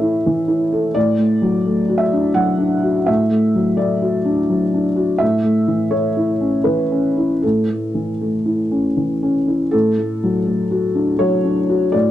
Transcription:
Already playing: A2 E3 A3 A4 C#5 E5
0.01 E4
0.26 E3
0.48 E4
0.72 A4
0.95 A2 D5
1.18 A3
1.42 F#3
1.65 A3
1.89 F#4
1.98 E5
2.13 D4
2.34 F#3 F#5
2.58 D4
2.83 F#4
3.06 A2 E5
3.31 A3
3.55 F#3
3.77 A3 D5
4.02 F#4
4.25 D4
4.50 F#3
4.74 D4
4.96 F#4
5.18 A2 E5
5.44 A3
5.68 E3
5.91 A3 C#5
6.17 E4
6.41 C#4
6.64 E3 B4
6.92 C#4
7.17 E4
7.42 A2 A4
7.70 A3
7.94 E3
8.21 A3
8.46 E4
8.71 C#4
8.97 E3
9.23 C#4
9.48 E4
9.71 A2 A4
9.98 A3
10.23 F#3
10.46 A3
10.71 F#4
10.95 D4
11.19 F#3 C#5
11.44 D4
11.69 F#4
11.92 A2 D5

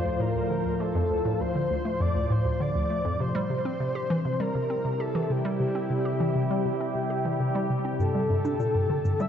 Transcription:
Already playing: A2 F3 D4 F4 C5
0.05 D2
0.20 A2 A#4
0.35 D2
0.50 D3
0.65 D2
0.80 A3 A4
0.95 F2
1.10 D2
1.25 A2
1.40 D2 C5
1.55 D3
1.70 D2
1.85 A3
2.00 F2 D5
2.15 D2
2.30 A2 C5
2.45 D2
2.60 D3 D5
2.75 D2
2.90 A3
3.05 F2
3.20 C3 C5
3.35 G3
3.50 C3
3.60 G3
3.65 C4
3.80 C3
3.94 E4 G4
4.10 E3
4.25 C3
4.40 G3 A#4
4.55 C3
4.65 G4
4.70 C4
4.85 C3
5.00 G4 A4
5.15 E3
5.30 C3 G4
5.45 G3
5.60 C3
5.75 C4
5.90 C3
6.05 G4
6.20 E3
6.36 C3
6.51 G3
6.65 C3
6.80 C4
6.95 C3
7.10 G4
7.25 E3
7.40 C3
7.55 G3
7.70 C3
7.85 C4
8.00 G2 D3 A4 E6, high tom, shaker
8.15 G3
8.23 A#3
8.30 G2
8.36 A5
8.45 D4, high tom, shaker
8.60 A#2, shaker
8.75 G2, high tom
8.90 D3
9.05 G2, shaker
9.20 G3 E5, high tom, shaker

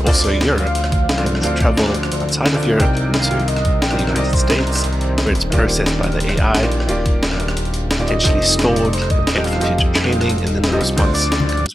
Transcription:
0.05 D2 D3 F3 C4 D4 F4 A4 C5 D5, kick, closed hi-hat, crash
0.24 closed hi-hat
0.41 snare, closed hi-hat
0.58 F5, closed hi-hat
0.67 closed hi-hat
0.75 closed hi-hat
0.84 cross-stick, closed hi-hat
0.92 kick, closed hi-hat
1.09 C2, snare, closed hi-hat
1.17 D3 C4 F4 A4 D5, cross-stick, closed hi-hat
1.26 closed hi-hat
1.35 cross-stick
1.41 D2 D3 C4 F4 A4 D5 F5, closed hi-hat
1.60 D5, kick, closed hi-hat
1.77 snare, closed hi-hat
1.86 cross-stick, snare
1.94 closed hi-hat
2.03 cross-stick, closed hi-hat
2.12 D2, closed hi-hat
2.20 closed hi-hat
2.29 closed hi-hat
2.46 snare, closed hi-hat
2.53 D3 C4 F4 A4 D5, closed hi-hat
2.63 D2, closed hi-hat
2.77 C2 C3 D#3 C4 D#4 A#4 D5 G5, kick, closed hi-hat
2.97 closed hi-hat
3.14 F5, snare, closed hi-hat
3.31 closed hi-hat
3.40 closed hi-hat
3.48 D#5, closed hi-hat
3.56 cross-stick, closed hi-hat
3.65 kick, closed hi-hat
3.82 A#1 G5, snare, closed hi-hat
3.90 C3 C4 D#4 A#4 D5, cross-stick, closed hi-hat
3.99 closed hi-hat
4.07 cross-stick
4.14 C2 C3 C4 D#4 A#4 D5 D#5, closed hi-hat
4.33 C5, kick, closed hi-hat
4.50 snare, closed hi-hat
4.59 cross-stick, snare
4.67 closed hi-hat
4.75 cross-stick, closed hi-hat
4.84 C2, closed hi-hat
4.93 closed hi-hat
5.01 closed hi-hat
5.18 snare, closed hi-hat
5.27 kick, closed hi-hat
5.35 D#1 D4 G4, closed hi-hat
5.50 D#1 D#3 A#3 F4 G4 D5, kick, closed hi-hat
5.69 closed hi-hat
5.86 snare, closed hi-hat
6.03 closed hi-hat
6.12 closed hi-hat
6.20 closed hi-hat
6.29 cross-stick, closed hi-hat
6.37 kick, closed hi-hat
6.55 A#1, snare, closed hi-hat
6.62 D#3 A#3 F4 G4 D5, cross-stick, closed hi-hat
6.72 closed hi-hat
6.80 cross-stick
6.87 D#1 D#3 A#3 F4 G4 D5, closed hi-hat
7.06 kick, closed hi-hat
7.23 snare, closed hi-hat
7.31 cross-stick, snare
7.40 closed hi-hat
7.48 cross-stick, closed hi-hat
7.57 D#1, closed hi-hat
7.65 closed hi-hat
7.74 closed hi-hat
7.91 snare, closed hi-hat
7.98 D#3 A#3 F4 G4 D5, closed hi-hat
8.08 D#1 D#5, closed hi-hat
8.23 F1 F3 G3 C4 D#4 G4 A4, kick, closed hi-hat
8.42 closed hi-hat
8.59 D5, snare, closed hi-hat
8.76 closed hi-hat
8.85 closed hi-hat
8.93 C5, closed hi-hat
9.02 cross-stick, closed hi-hat
9.10 D#5, kick, closed hi-hat
9.27 D#1, snare, closed hi-hat
9.35 F3 C4 G4 A4 D#5 G5, cross-stick, closed hi-hat
9.44 F5, closed hi-hat
9.53 cross-stick
9.59 F1 F3 C4 G4 A4 D#5, closed hi-hat
9.78 kick, closed hi-hat
9.95 snare, closed hi-hat
10.04 cross-stick, snare
10.13 closed hi-hat
10.21 cross-stick, closed hi-hat
10.29 F1, closed hi-hat
10.38 closed hi-hat
10.47 D#1, closed hi-hat
10.64 snare, closed hi-hat
10.71 F3 C4 G4 A4 D#5, closed hi-hat
10.81 C2, closed hi-hat
10.89 closed hi-hat
10.96 D2 D3 F3 C4 D4 F4 A4 C5 D5, kick, closed hi-hat, ride
11.14 D5, closed hi-hat
11.32 snare, closed hi-hat, ride
11.40 high conga
11.49 closed hi-hat
11.57 closed hi-hat

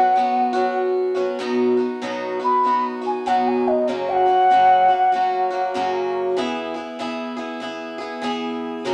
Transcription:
Already playing: F#3 B3 C#4 F#4 F#5
0.16 F#3 B3 C#4 F#4
0.53 F#3 B3 C#4 F#4
1.15 F#3 B3 C#4 F#4
1.39 B2 F#3 B3 D#4 F#4
1.77 B3 D#4 F#4
2.02 B2 F#3 B3 D#4 F#4
2.39 B3 D#4 F#4
2.44 B5
2.64 F#3 B3 D#4 F#4
3.02 B3 D#4 F#4
3.06 G#5
3.26 B2 F#3 B3 D#4 F#4 F#5
3.47 G#5
3.67 D#5
3.87 F#2 C#3 F#3 A#3 C#4 F#4 C#5
4.09 F#5 G5
4.26 F#3 A#3 C#4 F#4
4.50 F#2 C#3 F#3 A#3 C#4 F#4
4.88 F#3 A#3 C#4 F#4
5.12 F#3 A#3 C#4 F#4
5.50 F#3 A#3 C#4 F#4
5.74 F#2 C#3 F#3 A#3 C#4 F#4
6.37 E3 B3 E4 G#4
6.74 B3 E4 G#4
6.99 E3 B3 E4 G#4
7.37 B3 E4 G#4
7.60 E3 B3 E4 G#4
7.98 B3 E4 G#4
8.22 E3 B3 E4 G#4
8.85 F#2 C#3 F#3 A#3 C#4 A#4

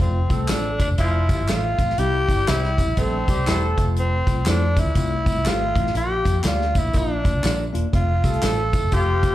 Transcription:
0.00 F1 A3 C4 F4, kick, closed hi-hat
0.29 C2 A3 C4 F4 A4, kick, closed hi-hat, tambourine
0.48 A1 A3 C4 D4 F4 A4 C5, snare, clap, closed hi-hat, tambourine
0.80 A3 C4 D4 F4, kick, closed hi-hat, tambourine
0.89 F1
0.98 F1 F3 A3 C4 E4 F4, kick, closed hi-hat, tambourine
1.29 A3 C4 G4, kick, closed hi-hat, tambourine
1.39 G1
1.48 A1 A3 C4 F4 A4 C5, snare, clap, closed hi-hat, tambourine
1.78 A1 A3 C4 F4, kick, closed hi-hat, tambourine
1.90 snare
1.98 C2 G3 C4 E4 G4, closed hi-hat, tambourine
2.28 G1 G3 C4 E4 G4, kick, closed hi-hat, tambourine
2.47 C2 G3 C4 E4 G4 C5, snare, clap, closed hi-hat, tambourine
2.64 snare
2.78 G3 C4 E4, kick, closed hi-hat, tambourine
2.88 A#1
2.97 A#1 G3 A3 C4 D4 A4, kick, closed hi-hat, tambourine
3.28 G3 C4 G4, kick, closed hi-hat, tambourine
3.38 C2
3.46 E1 G3 A3 C4 E4 G4 A4 C5, snare, clap, closed hi-hat, tambourine
3.77 F1 A3 C4 F4, kick, closed hi-hat, tambourine
3.96 C4, closed hi-hat
4.27 C2 A3 C4 F4, kick, closed hi-hat, tambourine
4.45 F2 A3 C4 D4 E4 F4 A4 C5, snare, clap, closed hi-hat, tambourine
4.76 A3 C4 E4 F4, kick, closed hi-hat, tambourine
4.86 D2
4.95 C2 A3 C4 F4, kick, closed hi-hat, tambourine
5.25 A3 C4 F4, kick, closed hi-hat, tambourine
5.35 C2
5.45 G#1 A3 C4 F4 G4 A4 C5, snare, clap, closed hi-hat, tambourine
5.75 A1 A3 C4 E4, kick, closed hi-hat
5.87 snare
5.94 A#1 A#3 D4 F4 G4, closed hi-hat, tambourine
6.24 F2 A#3 D4 F4, kick, closed hi-hat, tambourine
6.43 D2 A#3 D4 F4 G4 A#4 D5, snare, clap, closed hi-hat, tambourine
6.47 F4
6.61 snare
6.75 A#3 D4 E4, kick, closed hi-hat, tambourine
6.85 A#1
6.93 A#1 A#3 D4 F4, kick, closed hi-hat, tambourine
6.98 D4
7.24 A#3 D4 F4, kick, closed hi-hat, tambourine
7.34 C2
7.43 A#1 A#3 D4 F4 A#4 D5, snare, clap, closed hi-hat, tambourine
7.73 E1 A#3 D4 F4, closed hi-hat
7.93 F1 A3 C4 F4, kick, closed hi-hat
8.23 C2 A3 C4 G4 A4, kick, closed hi-hat, tambourine
8.34 closed hi-hat
8.42 A1 A3 C4 D4 F4 A4 C5, snare, clap, closed hi-hat, tambourine
8.73 A3 C4 E4, kick, snare, closed hi-hat, tambourine
8.83 F1
8.92 F1 F3 A3 C4 F4 G4, kick, closed hi-hat, tambourine
9.22 A3 C4 G4, kick, closed hi-hat, tambourine

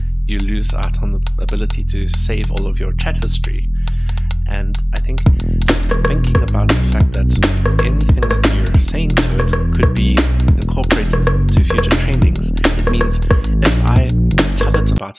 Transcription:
Already playing: E1
0.40 closed hi-hat
0.70 closed hi-hat
0.83 closed hi-hat
1.27 closed hi-hat
1.49 closed hi-hat
1.70 closed hi-hat
2.14 closed hi-hat
2.44 closed hi-hat
2.57 closed hi-hat
3.01 closed hi-hat
3.22 closed hi-hat
3.44 closed hi-hat
3.88 closed hi-hat
4.09 closed hi-hat
4.18 closed hi-hat
4.31 closed hi-hat
4.75 closed hi-hat
4.96 closed hi-hat
5.18 closed hi-hat
5.26 E1, kick
5.40 closed hi-hat
5.62 closed hi-hat
5.69 snare
5.83 closed hi-hat
5.91 cross-stick
6.05 cross-stick, closed hi-hat
6.27 closed hi-hat
6.35 G#1, kick, cross-stick
6.48 closed hi-hat
6.70 B1, snare, closed hi-hat
6.92 closed hi-hat
7.00 kick
7.14 closed hi-hat
7.36 F#1, closed hi-hat
7.44 snare
7.57 closed hi-hat
7.65 G#1, cross-stick
7.79 cross-stick, closed hi-hat
8.01 closed hi-hat
8.09 kick
8.23 cross-stick, closed hi-hat
8.31 cross-stick
8.45 snare, closed hi-hat
8.67 E1, closed hi-hat
8.74 kick
8.88 closed hi-hat
9.10 closed hi-hat
9.18 snare
9.32 closed hi-hat
9.40 cross-stick
9.53 cross-stick, closed hi-hat
9.75 closed hi-hat
9.83 B1, kick, cross-stick
9.97 closed hi-hat
10.18 snare, closed hi-hat
10.40 closed hi-hat
10.48 E1, kick
10.62 closed hi-hat
10.84 closed hi-hat
10.92 snare
11.05 closed hi-hat
11.13 cross-stick
11.27 F#1, cross-stick, closed hi-hat
11.49 closed hi-hat
11.57 E1, kick
11.70 cross-stick, closed hi-hat
11.78 cross-stick
11.92 snare, closed hi-hat
12.14 closed hi-hat
12.22 D#1, kick
12.36 closed hi-hat
12.57 closed hi-hat
12.65 snare
12.79 closed hi-hat
12.87 cross-stick
13.01 cross-stick, closed hi-hat
13.22 closed hi-hat
13.30 G#1, kick, cross-stick
13.44 closed hi-hat
13.66 A#1, snare, closed hi-hat
13.88 closed hi-hat
13.96 kick
14.09 closed hi-hat
14.31 F#1, closed hi-hat
14.39 snare
14.53 closed hi-hat
14.61 G#1, cross-stick
14.74 cross-stick, closed hi-hat

